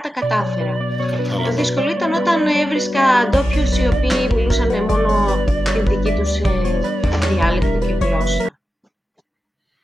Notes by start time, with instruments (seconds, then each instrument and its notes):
0.22 tine electric piano B2, pan flute D5, synth keys D5
0.41 tine electric piano F#3, synth keys C#5
0.61 tine electric piano B2, synth keys B4
0.80 tine electric piano B3, synth keys D5
0.99 tine electric piano B2, synth keys C#5
1.19 tine electric piano D4, synth keys B4
1.38 tine electric piano B2, synth keys A#4, pan flute E5
1.58 tine electric piano F#4, synth keys B4, pan flute D5
1.77 tine electric piano G3, pan flute D5, synth keys D5
1.97 tine electric piano B3, synth keys C#5
2.16 tine electric piano G3, synth keys B4
2.36 tine electric piano D4, synth keys D5
2.55 tine electric piano G3, synth keys C#5
2.75 tine electric piano F#4, synth keys B4
2.94 tine electric piano G3, synth keys D5, pan flute E5
3.14 tine electric piano G4, pan flute D5
3.33 808-style bass B1, tine electric piano F#3, analog synth pad F#3 B3 D4 B4, synth keys D5, pan flute D5, kick, crash, impact
3.53 tine electric piano B3, synth keys C#5, closed hi-hat
3.72 tine electric piano F#3, synth keys B4, closed hi-hat
3.92 808-style bass B1, tine electric piano D4, synth keys D5, kick, closed hi-hat
4.11 tine electric piano F#3, synth keys C#5, snare, clap, closed hi-hat
4.30 808-style bass B1, tine electric piano F#4, synth keys B4, kick
4.50 808-style bass B1, tine electric piano F#3, synth keys A#4, pan flute E5, kick, closed hi-hat
4.70 synth keys B4, pan flute D5, tine electric piano F#5, closed hi-hat
4.89 808-style bass G1, tine electric piano G3, analog synth pad G3 D4 F#4, synth keys D5, pan flute D5, closed hi-hat
5.09 tine electric piano B3, synth keys C#5, open hi-hat
5.28 tine electric piano G3, synth keys B4, closed hi-hat
5.47 808-style bass G1, tine electric piano D4, synth keys D5, kick, closed hi-hat
5.67 tine electric piano G3, synth keys C#5, snare, clap, closed hi-hat
5.87 808-style bass G1, tine electric piano F#4, synth keys B4, kick
6.06 tine electric piano G3, synth keys D5, pan flute E5, closed hi-hat
6.16 808-style bass D2
6.26 tine electric piano G4, pan flute D5, closed hi-hat
6.45 808-style bass E1, analog synth pad E3 D4 G4 B4, tine electric piano G3, synth keys D5, pan flute D5, kick, closed hi-hat
6.64 tine electric piano B3, synth keys C#5, closed hi-hat
6.84 tine electric piano G3, synth keys B4, closed hi-hat
7.04 808-style bass E2, tine electric piano D4, synth keys D5, kick, closed hi-hat
7.23 tine electric piano G3, synth keys C#5, snare, clap, closed hi-hat
7.42 808-style bass E1, tine electric piano E4, synth keys B4, kick
7.62 808-style bass E1, tine electric piano G3, synth keys A#4, pan flute E5, kick, closed hi-hat
7.81 tine electric piano G4, synth keys B4, pan flute D5, closed hi-hat
8.01 808-style bass F#1, tine electric piano F#3, analog synth pad C#4 F#4 A#4, synth keys C#5, pan flute E5, closed hi-hat
8.20 tine electric piano A#3, synth keys B4, open hi-hat
8.40 tine electric piano F#3, synth keys A#4, closed hi-hat